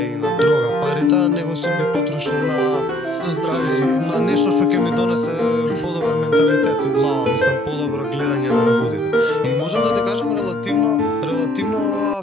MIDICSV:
0, 0, Header, 1, 3, 480
1, 0, Start_track
1, 0, Key_signature, -2, "minor"
1, 0, Tempo, 312175
1, 1782, Time_signature, 4, 2, 24, 8
1, 18659, End_track
2, 0, Start_track
2, 0, Title_t, "Alto saxophone"
2, 0, Program_c, 0, 65
2, 356, Note_on_c, 0, 69, 93
2, 571, Note_off_c, 0, 69, 0
2, 593, Note_on_c, 0, 70, 107
2, 1258, Note_off_c, 0, 70, 0
2, 1312, Note_on_c, 0, 69, 76
2, 1453, Note_off_c, 0, 69, 0
2, 2518, Note_on_c, 0, 72, 100
2, 2760, Note_on_c, 0, 70, 91
2, 2783, Note_off_c, 0, 72, 0
2, 3004, Note_on_c, 0, 62, 74
2, 3027, Note_off_c, 0, 70, 0
2, 3246, Note_on_c, 0, 65, 84
2, 3269, Note_off_c, 0, 62, 0
2, 3473, Note_on_c, 0, 69, 94
2, 3496, Note_off_c, 0, 65, 0
2, 3724, Note_on_c, 0, 71, 105
2, 3747, Note_off_c, 0, 69, 0
2, 3957, Note_off_c, 0, 71, 0
2, 3964, Note_on_c, 0, 67, 99
2, 4212, Note_on_c, 0, 69, 90
2, 4235, Note_off_c, 0, 67, 0
2, 4432, Note_off_c, 0, 69, 0
2, 4442, Note_on_c, 0, 66, 89
2, 4683, Note_on_c, 0, 64, 78
2, 4706, Note_off_c, 0, 66, 0
2, 4912, Note_off_c, 0, 64, 0
2, 4921, Note_on_c, 0, 66, 86
2, 5177, Note_on_c, 0, 69, 89
2, 5200, Note_off_c, 0, 66, 0
2, 5400, Note_off_c, 0, 69, 0
2, 5409, Note_on_c, 0, 66, 94
2, 5645, Note_on_c, 0, 67, 105
2, 5668, Note_off_c, 0, 66, 0
2, 5884, Note_on_c, 0, 60, 83
2, 5907, Note_off_c, 0, 67, 0
2, 6130, Note_on_c, 0, 63, 88
2, 6153, Note_off_c, 0, 60, 0
2, 6363, Note_on_c, 0, 68, 89
2, 6386, Note_off_c, 0, 63, 0
2, 7439, Note_off_c, 0, 68, 0
2, 9724, Note_on_c, 0, 70, 107
2, 9962, Note_on_c, 0, 72, 102
2, 9985, Note_off_c, 0, 70, 0
2, 10199, Note_on_c, 0, 69, 90
2, 10222, Note_off_c, 0, 72, 0
2, 10451, Note_on_c, 0, 67, 83
2, 10474, Note_off_c, 0, 69, 0
2, 10668, Note_off_c, 0, 67, 0
2, 10677, Note_on_c, 0, 68, 91
2, 10921, Note_on_c, 0, 69, 84
2, 10944, Note_off_c, 0, 68, 0
2, 11148, Note_off_c, 0, 69, 0
2, 11158, Note_on_c, 0, 71, 100
2, 11377, Note_off_c, 0, 71, 0
2, 11398, Note_on_c, 0, 72, 104
2, 11539, Note_off_c, 0, 72, 0
2, 12361, Note_on_c, 0, 65, 77
2, 12578, Note_off_c, 0, 65, 0
2, 12596, Note_on_c, 0, 66, 89
2, 12848, Note_on_c, 0, 67, 79
2, 12871, Note_off_c, 0, 66, 0
2, 13079, Note_on_c, 0, 69, 92
2, 13102, Note_off_c, 0, 67, 0
2, 13319, Note_on_c, 0, 70, 105
2, 13342, Note_off_c, 0, 69, 0
2, 13552, Note_off_c, 0, 70, 0
2, 13559, Note_on_c, 0, 62, 55
2, 13800, Note_on_c, 0, 67, 81
2, 13805, Note_off_c, 0, 62, 0
2, 14026, Note_off_c, 0, 67, 0
2, 14036, Note_on_c, 0, 70, 108
2, 14285, Note_on_c, 0, 69, 96
2, 14308, Note_off_c, 0, 70, 0
2, 14518, Note_on_c, 0, 71, 97
2, 14541, Note_off_c, 0, 69, 0
2, 14755, Note_on_c, 0, 75, 90
2, 14778, Note_off_c, 0, 71, 0
2, 14983, Note_off_c, 0, 75, 0
2, 14992, Note_on_c, 0, 74, 96
2, 15432, Note_off_c, 0, 74, 0
2, 18659, End_track
3, 0, Start_track
3, 0, Title_t, "Grand piano"
3, 0, Program_c, 1, 0
3, 0, Note_on_c, 1, 50, 85
3, 0, Note_on_c, 1, 62, 77
3, 0, Note_on_c, 1, 74, 85
3, 245, Note_off_c, 1, 50, 0
3, 248, Note_off_c, 1, 62, 0
3, 251, Note_off_c, 1, 74, 0
3, 333, Note_on_c, 1, 53, 72
3, 340, Note_on_c, 1, 65, 68
3, 343, Note_on_c, 1, 67, 69
3, 532, Note_off_c, 1, 53, 0
3, 536, Note_off_c, 1, 65, 0
3, 538, Note_off_c, 1, 67, 0
3, 573, Note_on_c, 1, 50, 81
3, 576, Note_on_c, 1, 62, 83
3, 584, Note_on_c, 1, 74, 71
3, 970, Note_off_c, 1, 50, 0
3, 972, Note_off_c, 1, 62, 0
3, 976, Note_off_c, 1, 74, 0
3, 1050, Note_on_c, 1, 53, 77
3, 1056, Note_on_c, 1, 65, 87
3, 1059, Note_on_c, 1, 67, 74
3, 1449, Note_off_c, 1, 53, 0
3, 1452, Note_off_c, 1, 65, 0
3, 1454, Note_off_c, 1, 67, 0
3, 1541, Note_on_c, 1, 50, 100
3, 1543, Note_on_c, 1, 62, 87
3, 1546, Note_on_c, 1, 74, 92
3, 1936, Note_off_c, 1, 50, 0
3, 1937, Note_off_c, 1, 62, 0
3, 1939, Note_off_c, 1, 74, 0
3, 2022, Note_on_c, 1, 50, 94
3, 2025, Note_on_c, 1, 62, 83
3, 2032, Note_on_c, 1, 74, 97
3, 2417, Note_off_c, 1, 50, 0
3, 2419, Note_off_c, 1, 62, 0
3, 2423, Note_off_c, 1, 74, 0
3, 2497, Note_on_c, 1, 53, 72
3, 2501, Note_on_c, 1, 65, 73
3, 2504, Note_on_c, 1, 67, 72
3, 2895, Note_off_c, 1, 53, 0
3, 2897, Note_off_c, 1, 65, 0
3, 2899, Note_off_c, 1, 67, 0
3, 2984, Note_on_c, 1, 50, 85
3, 2987, Note_on_c, 1, 62, 100
3, 2994, Note_on_c, 1, 74, 93
3, 3379, Note_off_c, 1, 50, 0
3, 3381, Note_off_c, 1, 62, 0
3, 3385, Note_off_c, 1, 74, 0
3, 3467, Note_on_c, 1, 48, 99
3, 3470, Note_on_c, 1, 60, 95
3, 3473, Note_on_c, 1, 72, 90
3, 3665, Note_off_c, 1, 48, 0
3, 3666, Note_off_c, 1, 60, 0
3, 3668, Note_off_c, 1, 72, 0
3, 3704, Note_on_c, 1, 48, 86
3, 3709, Note_on_c, 1, 60, 80
3, 3715, Note_on_c, 1, 72, 77
3, 4100, Note_off_c, 1, 48, 0
3, 4104, Note_off_c, 1, 60, 0
3, 4107, Note_off_c, 1, 72, 0
3, 4185, Note_on_c, 1, 52, 63
3, 4187, Note_on_c, 1, 64, 71
3, 4193, Note_on_c, 1, 67, 67
3, 4384, Note_off_c, 1, 52, 0
3, 4385, Note_off_c, 1, 64, 0
3, 4389, Note_off_c, 1, 67, 0
3, 4430, Note_on_c, 1, 48, 76
3, 4434, Note_on_c, 1, 60, 72
3, 4438, Note_on_c, 1, 72, 77
3, 4825, Note_off_c, 1, 48, 0
3, 4827, Note_off_c, 1, 60, 0
3, 4830, Note_off_c, 1, 72, 0
3, 4910, Note_on_c, 1, 52, 82
3, 4916, Note_on_c, 1, 64, 75
3, 4918, Note_on_c, 1, 67, 76
3, 5305, Note_off_c, 1, 52, 0
3, 5308, Note_off_c, 1, 64, 0
3, 5310, Note_off_c, 1, 67, 0
3, 5389, Note_on_c, 1, 48, 93
3, 5396, Note_on_c, 1, 60, 89
3, 5397, Note_on_c, 1, 72, 86
3, 5785, Note_off_c, 1, 48, 0
3, 5789, Note_off_c, 1, 60, 0
3, 5790, Note_off_c, 1, 72, 0
3, 5873, Note_on_c, 1, 51, 80
3, 5878, Note_on_c, 1, 63, 76
3, 5884, Note_on_c, 1, 65, 72
3, 6267, Note_off_c, 1, 51, 0
3, 6270, Note_off_c, 1, 63, 0
3, 6274, Note_off_c, 1, 65, 0
3, 6354, Note_on_c, 1, 46, 77
3, 6358, Note_on_c, 1, 58, 82
3, 6365, Note_on_c, 1, 70, 80
3, 6551, Note_off_c, 1, 46, 0
3, 6553, Note_off_c, 1, 58, 0
3, 6558, Note_off_c, 1, 70, 0
3, 6590, Note_on_c, 1, 50, 69
3, 6596, Note_on_c, 1, 62, 72
3, 6600, Note_on_c, 1, 65, 63
3, 6789, Note_off_c, 1, 50, 0
3, 6792, Note_off_c, 1, 62, 0
3, 6795, Note_off_c, 1, 65, 0
3, 6837, Note_on_c, 1, 50, 78
3, 6842, Note_on_c, 1, 62, 80
3, 6845, Note_on_c, 1, 65, 77
3, 7230, Note_off_c, 1, 50, 0
3, 7233, Note_off_c, 1, 62, 0
3, 7235, Note_off_c, 1, 65, 0
3, 7314, Note_on_c, 1, 46, 93
3, 7323, Note_on_c, 1, 58, 87
3, 7327, Note_on_c, 1, 70, 93
3, 7511, Note_off_c, 1, 46, 0
3, 7517, Note_off_c, 1, 58, 0
3, 7519, Note_off_c, 1, 70, 0
3, 7556, Note_on_c, 1, 46, 77
3, 7562, Note_on_c, 1, 58, 91
3, 7564, Note_on_c, 1, 70, 91
3, 7950, Note_off_c, 1, 46, 0
3, 7953, Note_off_c, 1, 58, 0
3, 7954, Note_off_c, 1, 70, 0
3, 8034, Note_on_c, 1, 51, 68
3, 8035, Note_on_c, 1, 63, 72
3, 8041, Note_on_c, 1, 67, 73
3, 8231, Note_off_c, 1, 51, 0
3, 8232, Note_off_c, 1, 63, 0
3, 8235, Note_off_c, 1, 67, 0
3, 8275, Note_on_c, 1, 46, 78
3, 8280, Note_on_c, 1, 58, 85
3, 8286, Note_on_c, 1, 70, 84
3, 8668, Note_off_c, 1, 46, 0
3, 8671, Note_off_c, 1, 58, 0
3, 8675, Note_off_c, 1, 70, 0
3, 8751, Note_on_c, 1, 51, 82
3, 8754, Note_on_c, 1, 63, 83
3, 8761, Note_on_c, 1, 67, 81
3, 9146, Note_off_c, 1, 51, 0
3, 9148, Note_off_c, 1, 63, 0
3, 9152, Note_off_c, 1, 67, 0
3, 9235, Note_on_c, 1, 46, 92
3, 9235, Note_on_c, 1, 58, 94
3, 9241, Note_on_c, 1, 70, 91
3, 9628, Note_off_c, 1, 46, 0
3, 9628, Note_off_c, 1, 58, 0
3, 9632, Note_off_c, 1, 70, 0
3, 9708, Note_on_c, 1, 50, 70
3, 9713, Note_on_c, 1, 62, 78
3, 9716, Note_on_c, 1, 64, 74
3, 10103, Note_off_c, 1, 50, 0
3, 10106, Note_off_c, 1, 62, 0
3, 10108, Note_off_c, 1, 64, 0
3, 10182, Note_on_c, 1, 45, 70
3, 10186, Note_on_c, 1, 57, 77
3, 10189, Note_on_c, 1, 69, 75
3, 10383, Note_off_c, 1, 45, 0
3, 10385, Note_off_c, 1, 57, 0
3, 10387, Note_off_c, 1, 69, 0
3, 10418, Note_on_c, 1, 49, 63
3, 10422, Note_on_c, 1, 61, 73
3, 10427, Note_on_c, 1, 64, 70
3, 10621, Note_off_c, 1, 49, 0
3, 10623, Note_off_c, 1, 61, 0
3, 10626, Note_off_c, 1, 64, 0
3, 10661, Note_on_c, 1, 49, 77
3, 10666, Note_on_c, 1, 61, 82
3, 10670, Note_on_c, 1, 64, 82
3, 11059, Note_off_c, 1, 49, 0
3, 11061, Note_off_c, 1, 61, 0
3, 11064, Note_off_c, 1, 64, 0
3, 11142, Note_on_c, 1, 45, 93
3, 11145, Note_on_c, 1, 57, 92
3, 11150, Note_on_c, 1, 69, 95
3, 11342, Note_off_c, 1, 45, 0
3, 11344, Note_off_c, 1, 57, 0
3, 11347, Note_off_c, 1, 69, 0
3, 11373, Note_on_c, 1, 45, 90
3, 11381, Note_on_c, 1, 57, 82
3, 11383, Note_on_c, 1, 69, 88
3, 11773, Note_off_c, 1, 45, 0
3, 11778, Note_off_c, 1, 57, 0
3, 11779, Note_off_c, 1, 69, 0
3, 11861, Note_on_c, 1, 48, 75
3, 11865, Note_on_c, 1, 60, 75
3, 11872, Note_on_c, 1, 62, 68
3, 12061, Note_off_c, 1, 48, 0
3, 12063, Note_off_c, 1, 60, 0
3, 12067, Note_off_c, 1, 62, 0
3, 12094, Note_on_c, 1, 45, 75
3, 12098, Note_on_c, 1, 57, 75
3, 12104, Note_on_c, 1, 69, 82
3, 12493, Note_off_c, 1, 45, 0
3, 12495, Note_off_c, 1, 57, 0
3, 12499, Note_off_c, 1, 69, 0
3, 12579, Note_on_c, 1, 48, 81
3, 12583, Note_on_c, 1, 60, 77
3, 12586, Note_on_c, 1, 62, 87
3, 12975, Note_off_c, 1, 48, 0
3, 12977, Note_off_c, 1, 60, 0
3, 12979, Note_off_c, 1, 62, 0
3, 13054, Note_on_c, 1, 46, 99
3, 13059, Note_on_c, 1, 58, 101
3, 13064, Note_on_c, 1, 70, 93
3, 13452, Note_off_c, 1, 46, 0
3, 13454, Note_off_c, 1, 58, 0
3, 13458, Note_off_c, 1, 70, 0
3, 13539, Note_on_c, 1, 51, 83
3, 13546, Note_on_c, 1, 63, 82
3, 13548, Note_on_c, 1, 67, 69
3, 13934, Note_off_c, 1, 51, 0
3, 13938, Note_off_c, 1, 63, 0
3, 13939, Note_off_c, 1, 67, 0
3, 14026, Note_on_c, 1, 47, 78
3, 14033, Note_on_c, 1, 59, 71
3, 14036, Note_on_c, 1, 71, 85
3, 14221, Note_off_c, 1, 47, 0
3, 14225, Note_off_c, 1, 59, 0
3, 14227, Note_off_c, 1, 71, 0
3, 14263, Note_on_c, 1, 51, 74
3, 14267, Note_on_c, 1, 63, 75
3, 14273, Note_on_c, 1, 66, 69
3, 14459, Note_off_c, 1, 51, 0
3, 14462, Note_off_c, 1, 63, 0
3, 14465, Note_off_c, 1, 66, 0
3, 14504, Note_on_c, 1, 51, 88
3, 14510, Note_on_c, 1, 63, 86
3, 14513, Note_on_c, 1, 66, 81
3, 14896, Note_off_c, 1, 51, 0
3, 14899, Note_off_c, 1, 63, 0
3, 14901, Note_off_c, 1, 66, 0
3, 14978, Note_on_c, 1, 46, 93
3, 14984, Note_on_c, 1, 58, 94
3, 14988, Note_on_c, 1, 70, 94
3, 15175, Note_off_c, 1, 46, 0
3, 15179, Note_off_c, 1, 58, 0
3, 15181, Note_off_c, 1, 70, 0
3, 15224, Note_on_c, 1, 46, 83
3, 15226, Note_on_c, 1, 58, 89
3, 15228, Note_on_c, 1, 70, 87
3, 15615, Note_off_c, 1, 46, 0
3, 15616, Note_off_c, 1, 58, 0
3, 15617, Note_off_c, 1, 70, 0
3, 15698, Note_on_c, 1, 50, 71
3, 15705, Note_on_c, 1, 62, 67
3, 15709, Note_on_c, 1, 65, 73
3, 15894, Note_off_c, 1, 50, 0
3, 15899, Note_off_c, 1, 62, 0
3, 15901, Note_off_c, 1, 65, 0
3, 15936, Note_on_c, 1, 46, 72
3, 15943, Note_on_c, 1, 58, 77
3, 15944, Note_on_c, 1, 70, 83
3, 16329, Note_off_c, 1, 46, 0
3, 16334, Note_off_c, 1, 58, 0
3, 16334, Note_off_c, 1, 70, 0
3, 16415, Note_on_c, 1, 50, 84
3, 16420, Note_on_c, 1, 62, 82
3, 16423, Note_on_c, 1, 65, 85
3, 16808, Note_off_c, 1, 50, 0
3, 16811, Note_off_c, 1, 62, 0
3, 16813, Note_off_c, 1, 65, 0
3, 16890, Note_on_c, 1, 45, 92
3, 16894, Note_on_c, 1, 57, 95
3, 16899, Note_on_c, 1, 69, 95
3, 17285, Note_off_c, 1, 45, 0
3, 17287, Note_off_c, 1, 57, 0
3, 17290, Note_off_c, 1, 69, 0
3, 17367, Note_on_c, 1, 48, 77
3, 17373, Note_on_c, 1, 60, 82
3, 17377, Note_on_c, 1, 62, 71
3, 17763, Note_off_c, 1, 48, 0
3, 17766, Note_off_c, 1, 60, 0
3, 17768, Note_off_c, 1, 62, 0
3, 17843, Note_on_c, 1, 45, 77
3, 17849, Note_on_c, 1, 57, 91
3, 17853, Note_on_c, 1, 69, 83
3, 18043, Note_off_c, 1, 45, 0
3, 18047, Note_off_c, 1, 57, 0
3, 18049, Note_off_c, 1, 69, 0
3, 18082, Note_on_c, 1, 48, 70
3, 18089, Note_on_c, 1, 60, 72
3, 18091, Note_on_c, 1, 62, 74
3, 18282, Note_off_c, 1, 48, 0
3, 18287, Note_off_c, 1, 60, 0
3, 18288, Note_off_c, 1, 62, 0
3, 18322, Note_on_c, 1, 48, 88
3, 18325, Note_on_c, 1, 60, 83
3, 18332, Note_on_c, 1, 62, 80
3, 18659, Note_off_c, 1, 48, 0
3, 18659, Note_off_c, 1, 60, 0
3, 18659, Note_off_c, 1, 62, 0
3, 18659, End_track
0, 0, End_of_file